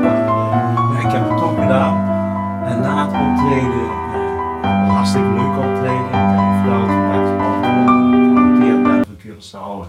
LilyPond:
<<
  \new Staff \with { instrumentName = "Grand piano" } { \time 3/4 \key e \minor \tempo 4 = 120 << { r8 c'''8 r8 cis'''8 r8 b''8 | r8 b''4 r4. | r8 b''4 r4. | r8 b''4 r4. |
r8 b''4 r4. | r8 d'''4 r4. | } \\ { e''4 fis''4 fis''4 | e''4 e'8 b''8 e'8 b''8 | g''4 g'8 b''8 g'8 b''8 | g''4 g'8 b''8 g'8 b''8 |
g''4 g'8 b''8 g'8 b''8 | g''4 g'8 d'''8 g'8 d'''8 | } >> }
  \new Staff \with { instrumentName = "Grand piano" } { \clef bass \time 3/4 \key e \minor a,4 ais,4 \tuplet 3/2 { a,8 dis'4 } | g,2~ \tuplet 3/2 { g,8 g4 } | e,2. | g,2. |
g,4. d'8 r8 d'8 | b,4. d'8 r8 d'8 | }
>>